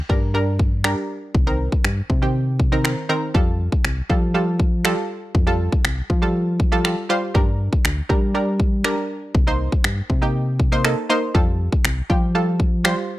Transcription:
0.09 fm bass G2, synth pluck G3 D4 A#4, kick
0.34 synth pluck G3 D4 A#4
0.59 kick
0.84 synth pluck G3 D4 A#4, finger snap
1.34 fm bass C2, kick
1.47 synth pluck D#3 C4 A#4
1.72 kick
1.84 fm bass G2, finger snap
2.10 fm bass C3, kick
2.22 synth pluck D#3 C4 G4
2.60 kick
2.72 synth pluck D#3 C4 A#4
2.84 synth pluck D#3 C4 A#4, finger snap
3.09 synth pluck D#3 C4 A#4
3.34 fm bass F2, synth pluck G3 F4 A4, kick
3.72 kick
3.85 fm bass C2, finger snap
4.09 fm bass F3, synth pluck G3 F4 A4, kick
4.34 synth pluck G3 F4 A4
4.60 kick
4.84 synth pluck G3 F4 A4, finger snap
5.35 fm bass F2, kick
5.47 synth pluck G3 F4 A4
5.72 kick
5.85 fm bass C2, finger snap
6.10 fm bass F3, kick
6.22 synth pluck G3 F4 A4
6.60 kick
6.72 synth pluck G3 F4 A4
6.84 synth pluck G3 F4 A4, finger snap
7.09 synth pluck G3 F4 C5
7.34 fm bass G2, synth pluck G3 D4 A#4, kick
7.73 kick
7.85 fm bass D2, finger snap
8.09 synth pluck G3 D4 A#4, fm bass G3, kick
8.34 synth pluck G3 D4 A#4
8.60 kick
8.84 synth pluck G3 D4 A#4, finger snap
9.35 fm bass C2, kick
9.47 synth pluck A#3 D#4 C5
9.72 kick
9.84 fm bass G2, finger snap
10.10 fm bass C3, kick
10.22 synth pluck A#3 D#4 G4
10.60 kick
10.72 synth pluck A#3 D#4 C5
10.85 synth pluck A#3 D#4 A4, finger snap
11.09 synth pluck A#3 D#4 C5
11.34 fm bass F2, synth pluck G3 F4 A4, kick
11.72 kick
11.85 fm bass C2, finger snap
12.10 fm bass F3, synth pluck G3 F4 G4, kick
12.35 synth pluck G3 F4 A4
12.60 kick
12.84 synth pluck G3 F4 C5, finger snap

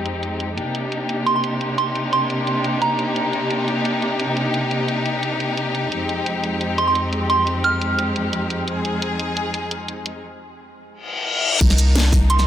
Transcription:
Already playing: string section F2 G#3 C4 D#4 G4
0.06 closed hi-hat
0.23 closed hi-hat
0.40 closed hi-hat
0.58 string section C3 A#3 D4 D#4 G4, closed hi-hat
0.75 closed hi-hat
0.92 closed hi-hat
1.09 closed hi-hat
1.26 synth bell C6, closed hi-hat
1.36 synth bell C6
1.44 closed hi-hat
1.61 closed hi-hat
1.78 synth bell C6, closed hi-hat
1.95 closed hi-hat
2.13 synth bell C6, closed hi-hat
2.30 closed hi-hat
2.47 closed hi-hat
2.64 closed hi-hat
2.82 synth bell A#5, closed hi-hat
2.99 closed hi-hat
3.16 closed hi-hat
3.33 closed hi-hat
3.51 closed hi-hat
3.68 closed hi-hat
3.85 closed hi-hat
4.02 closed hi-hat
4.20 closed hi-hat
4.37 closed hi-hat
4.54 closed hi-hat
4.71 closed hi-hat
4.88 closed hi-hat
5.06 closed hi-hat
5.23 closed hi-hat
5.40 closed hi-hat
5.57 closed hi-hat
5.75 closed hi-hat
5.92 string section F2 G#3 C4, closed hi-hat
6.09 closed hi-hat
6.26 closed hi-hat
6.44 closed hi-hat
6.61 closed hi-hat
6.78 synth bell C6, closed hi-hat
6.88 synth bell C6
6.95 closed hi-hat
7.13 closed hi-hat
7.30 synth bell C6, closed hi-hat
7.47 closed hi-hat
7.64 synth bell F6, closed hi-hat
7.81 closed hi-hat
7.99 closed hi-hat
8.16 closed hi-hat
8.33 closed hi-hat
8.50 closed hi-hat
8.68 string section G#4, closed hi-hat
8.85 closed hi-hat
9.02 closed hi-hat
9.20 closed hi-hat
9.37 closed hi-hat
9.54 closed hi-hat
9.71 closed hi-hat
9.88 closed hi-hat
10.06 closed hi-hat
10.92 reverse cymbal
11.61 sub bass C2, string section A#3 D4 D#4, kick, closed hi-hat, crash
11.70 snare, shaker
11.78 closed hi-hat, shaker
11.96 snare, closed hi-hat
12.13 kick, open hi-hat, shaker
12.30 synth bell C6, closed hi-hat
12.39 synth bell C6, snare, shaker

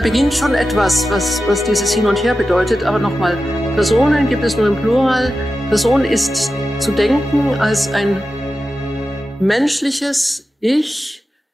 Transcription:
0.00 double bass section B1, cello section B2, french horn section D#4, viola section B4, violin section D#5 F#5, taiko
1.39 french horn section G#4
2.46 french horn section F#4
2.78 double bass section C#2, cello section C#3, french horn section E4, viola section G#4, violin section C#5 E5
4.21 french horn section D#4
4.55 french horn section C#4
5.25 double bass section C#2, cello section C#3, french horn section C#4, viola section G#4, violin section C#5 E5, taiko

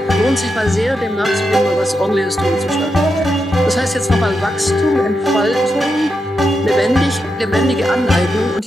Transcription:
Already playing: tanpura G2 D3 G3, sitar B3
0.08 tanpura G3, sitar G#3, tabla tin, tabla ge
0.66 tanpura G3, tabla tin, tabla ge
0.95 sitar G4, tabla na
1.24 sitar G3, tabla tin
1.31 tanpura G2
1.52 sitar B3, tabla na
1.80 sitar G4, tabla tin
1.92 tanpura D3
2.09 sitar G4, tabla na
2.38 sitar B3, tabla na, tabla ge
2.52 tanpura G3
2.68 sitar C#4
2.95 sitar D#4, tabla na, tabla ge
3.17 tanpura G3
3.24 sitar C#4, tabla ge
3.52 sitar B3, tabla na, tabla ge
3.77 tanpura G2, tabla te
3.81 sitar G4
4.10 sitar G#3, tabla tin, tabla ge
4.38 tanpura D3, sitar G4
4.67 sitar G4, tabla tin, tabla ge
4.95 sitar G4, tabla na
5.00 tanpura G3
5.24 sitar C#4, tabla tin
5.53 sitar B3, tabla na
5.62 tanpura G3
5.80 sitar G#3, tabla tin
6.10 sitar G4, tabla na
6.24 tanpura G2
6.38 sitar C#4, tabla na, tabla ge
6.68 sitar B3
6.83 tanpura D3
6.96 sitar G#3, tabla na, tabla ge
7.24 sitar G4, tabla te
7.45 tanpura G3
7.52 sitar C#4, tabla na, tabla ge
7.81 sitar B3, tabla te
8.08 tanpura D3, sitar G#3 G4, tabla tin, tabla ge
8.36 sitar G4

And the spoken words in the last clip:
lohnt sich mal sehr, dem nachzugehen, mal was Ordentliches drüber zu schreiben. Das heißt jetzt nochmal Wachstum, Entfaltung, lebendig, lebendige Aneignung und